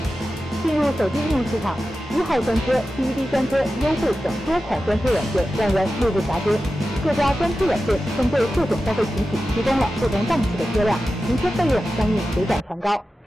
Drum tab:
CC |x---------------|----------------|----------------|----------------|
RD |----x---x---x---|x---x---x---x---|x---x---x---x---|x---x-----------|
SD |--o---o---o---o-|--o---o---o---o-|--o---o---o---o-|--o---o-o-------|
T2 |----------------|----------------|----------------|------------o---|
FT |----------------|----------------|----------------|--------------o-|
BD |o---------------|o---------------|o---------------|o---------------|

CC |x---x---x---x---|x---x---x---x---|x---x---x---x---|x---x---x---x---|
RD |----------------|----------------|----------------|----------------|
SD |--o---o---o---o-|--o---o---o---o-|--o---o---o---o-|--o---o---o---o-|
T2 |----------------|----------------|----------------|----------------|
FT |----------------|----------------|----------------|----------------|
BD |o---o---o---o--o|o---o---o---o--o|o---o---o---o--o|o---o---o---o--o|

CC |x---x---x---x---|x---x---x---x---|
RD |----------------|----------------|
SD |--o---o---o---o-|--o---o---o---o-|
T2 |----------------|----------------|
FT |----------------|----------------|
BD |o---o---o---o--o|o---o---o---o--o|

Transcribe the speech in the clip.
进入手机应用市场，一号专车、滴滴专车、优步等多款专车软件让人目不暇接。各家专车软件针对各种消费群体提供了不同档次的车辆，乘车费用相应水涨船高。